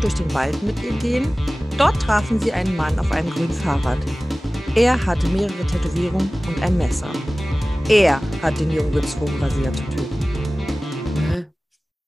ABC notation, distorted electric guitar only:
X:1
M:4/4
L:1/16
Q:"Swing 16ths" 1/4=127
K:Dm
V:1 name="Distorted electric guitar" clef=bass
D, z C, z3 G, C, z G, z D, C, z G, D, | D, z C, z3 G, C, z G, z D, C, z G, D, | D, z C, z3 G, C, z G, z D, C, z G, D, | D, z C, z3 G, C, z G, z D, C, z G, D, |
D, z C, z3 G, C, z G, z D, C, z G, D, | D, z C, z3 G, C, z G, z D, C, z G, D, |]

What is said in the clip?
durch den Wald mit ihr gehen. Dort trafen sie einen Mann auf einem grünen Fahrrad. Er hatte mehrere Tätowierungen und ein Messer. Er hat den Jungen gezwungen, Rasier zu töten. Hä?